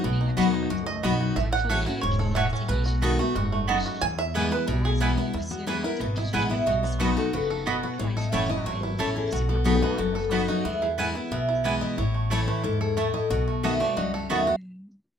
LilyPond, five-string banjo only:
\new Staff \with { instrumentName = "Five-string banjo" } { \time 4/4 \key e \major \tempo 4 = 181 << { r2 r8 dis''4. | e''8 fis''4. cis''4 e''4 | b'8 r2. r8 | gis''8 e''4 b'4 gis'4 r8 |
r1 | r1 | r1 | r1 |
r1 | r1 | r1 | } \\ { <b fis'>8 dis'8 b8 dis'8 fis'4 b8 fis'8 | r4 a'8 e'4 a'4 cis'8 | r8 fis'8 a'8 a8 fis'8 a8 dis'8 fis'8 | r4 b4 e'4 b8 e'8 |
e'8 b8 e'8 e'8 e'8 e'8 e'8 b8 | fis'8 b8 a'8 b8 fis'8 a'8 b8 fis'8 | e'8 a'8 a8 e'8 a8 e'8 a'8 e'8 | fis'8 b8 a'8 b8 fis'8 a'8 b8 fis'8 |
b8 e'8 e'8 e'8 b8 e'8 b8 e'8 | e'8 a8 a'8 a8 e'8 a'8 a8 e'8 | fis'8 a8 a'8 a8 fis'8 a'8 a8 fis'8 | } >> }